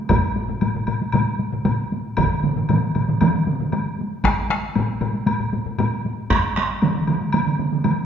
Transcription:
0.09 taiko loud
0.09 taiko low-mid loud
0.09 taiko high medium
0.09 high woodblock medium
0.24 taiko high soft
0.36 taiko high soft
0.48 taiko low-mid medium
0.48 taiko high soft
0.61 taiko low-mid medium
0.61 taiko high medium
0.61 high woodblock soft
0.75 taiko low-mid medium
0.75 taiko high soft
0.87 taiko low-mid medium
0.87 taiko high medium
0.87 high woodblock soft
1.01 taiko high soft
1.12 taiko low-mid medium
1.12 taiko high medium
1.12 high woodblock soft
1.27 taiko high soft
1.39 taiko high medium
1.52 taiko low-mid medium
1.52 taiko high soft
1.65 taiko low-mid medium
1.65 taiko high medium
1.65 high woodblock soft
1.79 taiko high soft
1.92 taiko high soft
2.05 taiko high soft
2.17 taiko medium
2.17 taiko low-mid medium
2.17 taiko mid medium
2.17 taiko high medium
2.17 high woodblock medium
2.43 taiko low-mid medium
2.43 taiko mid medium
2.43 taiko high soft
2.56 taiko low-mid medium
2.56 taiko mid medium
2.56 taiko high soft
2.69 taiko low-mid medium
2.69 taiko mid medium
2.69 taiko high medium
2.69 high woodblock soft
2.83 taiko high soft
2.95 taiko low-mid medium
2.95 taiko mid medium
2.95 taiko high soft
2.95 high woodblock soft
3.09 taiko low-mid medium
3.09 taiko mid medium
3.21 taiko low-mid medium
3.21 taiko mid loud
3.21 taiko high medium
3.21 high woodblock soft
3.34 taiko high soft
3.47 taiko low-mid medium
3.47 taiko mid medium
3.47 taiko high soft
3.60 taiko low-mid medium
3.60 taiko mid medium
3.60 taiko high soft
3.72 taiko high medium
3.72 high woodblock soft
3.85 taiko high soft
3.99 taiko high soft
4.11 taiko high soft
4.24 taiko rim medium
4.24 taiko medium
4.24 taiko high medium
4.24 high woodblock soft
4.37 taiko high soft
4.50 taiko rim medium
4.50 taiko high soft
4.63 taiko high soft
4.75 taiko low-mid medium
4.75 taiko high medium
4.75 high woodblock soft
4.88 taiko high soft
5.01 taiko low-mid medium
5.01 taiko high medium
5.01 high woodblock soft
5.14 taiko high soft
5.27 taiko low-mid medium
5.27 taiko high medium
5.27 high woodblock soft
5.40 taiko low-mid medium
5.40 taiko high soft
5.53 taiko low-mid medium
5.53 taiko high soft
5.66 taiko low-mid medium
5.66 taiko high soft
5.78 taiko low-mid loud
5.78 taiko high medium
5.78 high woodblock soft
5.92 taiko high soft
6.05 taiko high medium
6.19 taiko high soft
6.30 taiko rim medium
6.30 taiko medium
6.30 taiko high medium
6.30 high woodblock medium
6.44 taiko high soft
6.57 taiko rim medium
6.57 taiko high soft
6.70 taiko high soft
6.82 taiko mid loud
6.82 taiko high medium
6.82 high woodblock soft
6.96 taiko high soft
7.07 taiko mid medium
7.07 taiko high medium
7.07 high woodblock soft
7.21 taiko high soft
7.33 taiko mid medium
7.33 taiko high medium
7.33 high woodblock medium
7.46 taiko mid medium
7.46 taiko high soft
7.59 taiko mid medium
7.59 taiko high medium
7.73 taiko mid medium
7.73 taiko high soft
7.84 taiko mid medium
7.84 taiko high medium
7.84 high woodblock soft
7.98 taiko high soft

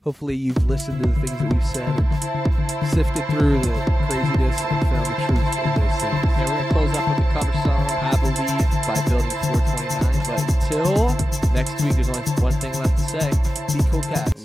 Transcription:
0.56 14.32 E4 medium
0.56 kick loud
0.69 high tom medium
0.80 open hi-hat medium
0.92 14.32 C5 medium
0.92 high tom soft
1.04 kick loud
1.16 high tom medium
1.27 open hi-hat medium
1.40 high tom medium
1.50 14.32 A5 medium
1.50 kick loud
1.63 high tom soft
1.74 open hi-hat medium
1.87 high tom medium
1.98 kick loud
2.11 high tom medium
2.22 open hi-hat medium
2.34 high tom soft
2.45 kick loud
2.58 high tom medium
2.69 open hi-hat medium
2.81 high tom medium
2.93 kick loud
3.05 high tom soft
3.16 open hi-hat medium
3.29 high tom medium
3.40 kick loud
3.52 high tom medium
3.63 kick medium
3.63 open hi-hat medium
3.76 high tom soft
3.87 kick loud
4.00 high tom medium
4.11 open hi-hat medium
4.23 high tom medium
4.34 kick loud
4.47 high tom soft
4.58 open hi-hat medium
4.70 high tom medium
4.82 kick loud
4.94 high tom medium
5.05 open hi-hat medium
5.18 high tom soft
5.29 kick loud
5.41 high tom medium
5.52 open hi-hat medium
5.65 high tom medium
5.76 kick loud
5.89 high tom soft
6.00 open hi-hat medium
6.12 high tom medium
6.23 kick loud
6.36 high tom medium
6.47 open hi-hat medium
6.59 high tom soft
6.71 kick loud
6.83 high tom medium
6.94 open hi-hat medium
7.07 high tom medium
7.18 kick loud
7.30 high tom soft
7.41 kick medium
7.41 open hi-hat medium
7.54 high tom medium
7.65 kick loud
7.77 high tom medium
7.89 open hi-hat medium
8.01 high tom soft
8.12 kick loud
8.12 shaker medium
8.25 high tom medium
8.25 shaker soft
8.36 open hi-hat medium
8.48 high tom soft
8.48 shaker medium
8.59 kick loud
8.59 shaker medium
8.71 high tom medium
8.71 shaker soft
8.83 open hi-hat medium
8.96 high tom medium
8.96 shaker medium
9.07 kick loud
9.07 shaker medium
9.19 high tom soft
9.19 shaker soft
9.30 open hi-hat medium
9.43 high tom medium
9.43 shaker medium
9.54 kick loud
9.54 shaker medium
9.66 high tom medium
9.66 shaker soft
9.78 open hi-hat medium
9.90 high tom soft
9.90 shaker medium
10.01 kick loud
10.01 shaker medium
10.13 high tom medium
10.13 shaker soft
10.25 open hi-hat medium
10.37 high tom medium
10.37 shaker medium
10.48 kick loud
10.48 shaker medium
10.61 high tom soft
10.61 shaker soft
10.72 open hi-hat medium
10.85 high tom medium
10.85 shaker medium
10.96 kick loud
10.96 shaker medium
11.08 high tom medium
11.08 shaker soft
11.19 kick medium
11.19 open hi-hat medium
11.19 low conga medium
11.32 high tom soft
11.32 shaker medium
11.43 kick loud
11.43 shaker medium
11.55 high tom medium
11.55 shaker soft
11.66 open hi-hat medium
11.79 high tom medium
11.79 shaker medium
11.90 kick loud
11.90 shaker medium
12.03 high tom soft
12.03 shaker soft
12.14 open hi-hat medium
12.26 high tom medium
12.26 shaker medium
12.37 kick loud
12.37 shaker medium
12.50 high tom medium
12.50 shaker soft
12.61 open hi-hat medium
12.74 high tom soft
12.74 shaker medium
12.84 kick loud
12.84 shaker medium
12.97 high tom medium
12.97 shaker soft
13.08 open hi-hat medium
13.21 high tom medium
13.21 shaker medium
13.32 kick loud
13.32 shaker medium
13.44 high tom soft
13.44 shaker soft
13.56 open hi-hat medium
13.68 high tom medium
13.68 shaker medium
13.79 kick loud
13.79 shaker medium
13.92 high tom medium
13.92 shaker soft
14.03 open hi-hat medium
14.15 high tom soft
14.15 low conga medium
14.15 shaker medium
14.27 kick loud
14.27 shaker medium

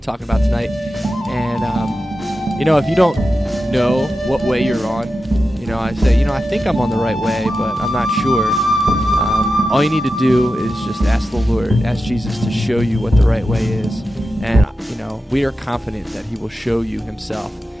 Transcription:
0.32 1.06 D5 medium
0.32 taiko medium
0.32 taiko high soft
0.69 taiko high soft
0.86 taiko high soft
1.04 1.14 A5 medium
1.04 taiko high medium
1.13 1.23 C6 medium
1.21 1.29 A5 medium
1.28 1.37 C6 soft
1.36 1.47 A5 medium
1.36 taiko high soft
1.45 1.57 C6 soft
1.55 1.77 A5 medium
1.55 taiko high soft
1.76 2.83 G5 medium
1.76 taiko high medium
2.11 taiko high soft
2.29 taiko high soft
2.47 taiko high soft
2.82 3.19 E5 medium
2.82 taiko high soft
3.00 taiko high soft
3.17 5.31 D5 medium
3.17 taiko medium
3.17 taiko high soft
3.53 taiko high soft
3.71 taiko high soft
3.89 taiko high medium
4.25 taiko high soft
4.42 taiko high soft
4.61 taiko high medium
4.97 taiko high soft
5.14 taiko high soft
5.31 taiko medium
5.31 taiko high medium
5.67 taiko medium
5.67 taiko high soft
5.85 taiko high soft
6.02 6.71 D5 medium
6.02 taiko medium
6.02 taiko high medium
6.38 taiko high soft
6.56 taiko high soft
6.74 7.48 A5 medium
6.74 taiko high medium
7.09 taiko high soft
7.28 taiko high soft
7.45 11.01 D6 medium
7.45 taiko high medium
7.82 taiko high soft
7.99 taiko high soft
8.17 taiko high medium
8.53 taiko high soft
8.71 taiko high soft
8.87 taiko medium
8.87 taiko high medium
9.24 taiko high soft
9.41 taiko high soft
9.59 taiko high medium
9.94 taiko high soft
10.12 taiko high soft
10.29 taiko high medium
10.65 taiko high soft
10.82 taiko high soft
11.00 taiko medium
11.00 taiko high medium
11.36 taiko medium
11.36 taiko high soft
11.53 taiko high soft
11.71 taiko medium
11.71 taiko low-mid medium
11.71 taiko high medium
12.06 taiko low-mid medium
12.06 taiko high soft
12.24 taiko low-mid medium
12.24 taiko high soft
12.41 taiko low-mid medium
12.41 taiko high medium
12.59 taiko low-mid medium
12.76 taiko low-mid medium
12.76 taiko high soft
12.94 taiko low-mid medium
12.94 taiko high soft
13.12 taiko medium
13.12 taiko low-mid medium
13.12 taiko high medium
13.47 taiko low-mid medium
13.47 taiko high soft
13.65 taiko low-mid medium
13.65 taiko high soft
13.84 taiko high medium
14.19 taiko high soft
14.37 taiko high soft
14.54 taiko medium
14.54 taiko mid medium
14.54 taiko high medium

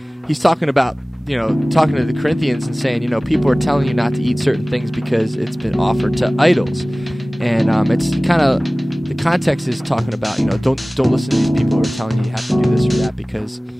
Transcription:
1.47 3.31 D3 medium
1.47 3.31 A3 medium
1.47 3.31 B3 medium
1.47 3.32 C#4 medium
1.47 3.32 E4 medium
1.47 closed hi-hat soft
1.62 closed hi-hat soft
1.75 closed hi-hat medium
1.88 closed hi-hat soft
2.02 closed hi-hat soft
2.15 closed hi-hat soft
2.28 closed hi-hat medium
2.41 closed hi-hat soft
2.54 closed hi-hat soft
2.68 closed hi-hat soft
2.81 closed hi-hat medium
2.94 closed hi-hat soft
3.08 closed hi-hat soft
3.21 closed hi-hat soft
3.33 5.70 D3 medium
3.33 5.70 G3 medium
3.33 5.70 A3 medium
3.33 5.70 B3 medium
3.33 5.71 F#4 medium
3.33 closed hi-hat medium
3.47 closed hi-hat soft
3.61 closed hi-hat soft
3.74 closed hi-hat soft
3.87 closed hi-hat medium
4.01 closed hi-hat soft
4.14 closed hi-hat soft
4.27 closed hi-hat soft
4.40 closed hi-hat medium
4.54 closed hi-hat soft
4.67 closed hi-hat soft
4.81 closed hi-hat soft
4.94 closed hi-hat medium
5.07 closed hi-hat soft
5.20 closed hi-hat soft
5.34 closed hi-hat soft
5.47 closed hi-hat medium
5.60 closed hi-hat soft
5.73 7.56 C#3 medium
5.73 7.56 G3 medium
5.73 7.56 A3 medium
5.73 7.57 B3 medium
5.73 7.57 F#4 medium
5.73 closed hi-hat soft
5.87 closed hi-hat soft
6.00 closed hi-hat medium
6.13 closed hi-hat soft
6.27 closed hi-hat soft
6.40 closed hi-hat soft
6.53 closed hi-hat medium
6.67 closed hi-hat soft
6.80 closed hi-hat soft
6.93 closed hi-hat soft
7.06 closed hi-hat medium
7.20 closed hi-hat soft
7.33 closed hi-hat soft
7.47 closed hi-hat soft
7.58 9.95 D3 medium
7.58 9.95 F#3 medium
7.58 9.95 B3 medium
7.58 9.95 C#4 medium
7.58 9.96 E4 medium
7.58 closed hi-hat medium
7.73 closed hi-hat soft
7.86 closed hi-hat soft
7.99 closed hi-hat soft
8.12 closed hi-hat medium
8.26 closed hi-hat soft
8.39 closed hi-hat soft
8.53 closed hi-hat soft
8.65 closed hi-hat medium
8.79 closed hi-hat soft
8.92 closed hi-hat soft
9.06 closed hi-hat soft
9.18 closed hi-hat medium
9.32 closed hi-hat soft
9.45 closed hi-hat soft
9.59 closed hi-hat soft
9.72 closed hi-hat medium
9.85 closed hi-hat soft
9.98 closed hi-hat medium
9.98 mid tom soft
10.12 closed hi-hat soft
10.25 open hi-hat loud
10.38 10.45 D3 medium
10.38 10.45 A3 medium
10.38 10.46 B3 medium
10.38 10.46 C#4 medium
10.38 10.46 E4 medium
10.38 closed hi-hat soft
10.51 closed hi-hat soft
10.51 mid tom soft
10.65 closed hi-hat soft
10.78 open hi-hat loud
10.91 closed hi-hat medium
11.04 11.16 D3 medium
11.04 11.16 A3 medium
11.04 11.16 B3 medium
11.04 11.17 C#4 medium
11.04 11.17 E4 medium
11.04 closed hi-hat medium
11.04 mid tom soft
11.18 closed hi-hat soft
11.31 11.68 D3 medium
11.31 11.68 A3 medium
11.31 11.68 B3 medium
11.31 11.68 C#4 medium
11.31 11.68 E4 medium
11.31 open hi-hat loud
11.44 closed hi-hat soft
11.58 closed hi-hat soft
11.58 mid tom medium
11.71 11.82 D3 medium
11.71 11.83 A3 medium
11.71 11.83 B3 medium
11.71 11.83 C#4 medium
11.71 11.83 E4 medium
11.71 closed hi-hat soft
11.84 open hi-hat loud
11.98 closed hi-hat medium
12.11 closed hi-hat soft
12.11 mid tom medium
12.24 closed hi-hat soft
12.37 open hi-hat loud
12.50 13.10 D3 medium
12.50 13.10 G3 medium
12.50 13.10 A3 medium
12.50 13.10 B3 medium
12.50 13.10 F#4 loud
12.50 closed hi-hat medium
12.64 closed hi-hat soft
12.64 mid tom medium
12.77 closed hi-hat soft
12.90 open hi-hat loud
13.04 closed hi-hat medium

